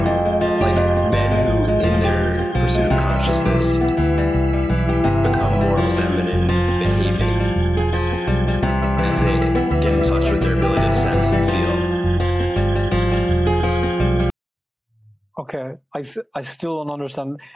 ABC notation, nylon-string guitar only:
X:1
M:4/4
L:1/16
Q:"Swing 16ths" 1/4=84
K:Flyd
V:1 name="Nylon-string guitar" clef=bass
F,, _A, F, G F,, C F, A,2 A, F, G2 C F, A, | C, G, E, G2 B, E, G,2 G, E, G C, B, E, G, | F, G, z2 F, C G, G, F, G, z _A F, C G, G, | C, G, E, G2 B, E, G,2 G, E, G C, B, E, G, |
F, G, z2 F, C G, G, F, G, z _A F, C G, G, |]